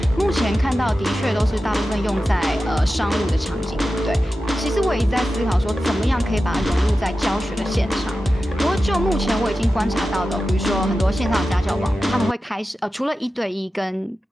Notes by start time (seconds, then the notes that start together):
Already playing: G3 C4 A4
0.03 A1, kick, closed hi-hat
0.20 D2, closed hi-hat
0.29 cross-stick
0.37 snare, closed hi-hat
0.54 kick, closed hi-hat
0.72 G2, cross-stick, closed hi-hat
0.89 kick, closed hi-hat
1.06 snare, closed hi-hat
1.23 cross-stick, snare, closed hi-hat
1.40 A1 A3 E4, kick, closed hi-hat
1.57 closed hi-hat
1.74 snare, closed hi-hat
1.92 closed hi-hat
2.09 closed hi-hat
2.17 cross-stick
2.26 kick, closed hi-hat
2.43 snare, closed hi-hat
2.60 closed hi-hat
2.77 A#1, kick, closed hi-hat
2.94 D#2, closed hi-hat
3.03 cross-stick
3.12 snare, closed hi-hat
3.29 kick, closed hi-hat
3.46 G1, cross-stick, closed hi-hat
3.63 closed hi-hat
3.80 A1, snare, closed hi-hat
3.97 cross-stick, snare, closed hi-hat
4.14 A1 F4, kick, closed hi-hat
4.32 closed hi-hat
4.49 snare, closed hi-hat
4.66 closed hi-hat
4.83 closed hi-hat
4.92 cross-stick
5.00 kick, closed hi-hat
5.17 snare, closed hi-hat
5.34 closed hi-hat
5.52 A#1, kick, closed hi-hat
5.69 D#2, closed hi-hat
5.77 cross-stick
5.86 snare, closed hi-hat
6.03 kick, closed hi-hat
6.20 A1, cross-stick, closed hi-hat
6.37 kick, closed hi-hat
6.54 snare, closed hi-hat
6.66 snare
6.72 C2, closed hi-hat
6.77 snare
6.89 G1 G3 D4 A4, kick, closed hi-hat
7.06 G3, closed hi-hat
7.23 G3, snare, closed hi-hat
7.40 closed hi-hat
7.57 A3, closed hi-hat
7.66 cross-stick
7.74 G3, kick, closed hi-hat
7.92 G3, snare, closed hi-hat
8.09 G3, closed hi-hat
8.26 A1 G3, kick, closed hi-hat
8.43 D2, closed hi-hat
8.52 cross-stick
8.60 A3, snare, closed hi-hat
8.77 G3, kick, closed hi-hat
8.94 F1 G3, cross-stick, closed hi-hat
9.12 G3, closed hi-hat
9.29 G1 G3, snare, closed hi-hat
9.46 cross-stick, snare, closed hi-hat
9.63 G1 A3, kick, closed hi-hat
9.80 G3, closed hi-hat
9.97 G3, snare, closed hi-hat
10.14 G3, closed hi-hat
10.32 G3, closed hi-hat
10.40 cross-stick
10.49 kick, closed hi-hat
10.66 A3, snare, closed hi-hat
10.83 G3, closed hi-hat
11.00 A1 G3, kick, closed hi-hat
11.17 D2 G3, closed hi-hat
11.26 cross-stick
11.34 G3, snare, closed hi-hat
11.52 kick, closed hi-hat
11.69 G2 A3, cross-stick, closed hi-hat
11.86 D4, kick, closed hi-hat
12.03 A#3, snare, closed hi-hat
12.20 cross-stick, snare, closed hi-hat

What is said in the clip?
目前看到的确都是大部分用在呃商务的场景，对不对？其实我也一直在思考说，怎么样可以把它融入在教学的现场。不过就目前我已经观察到的，比如说很多线上家教网，他们会开始呃，除了一对一跟。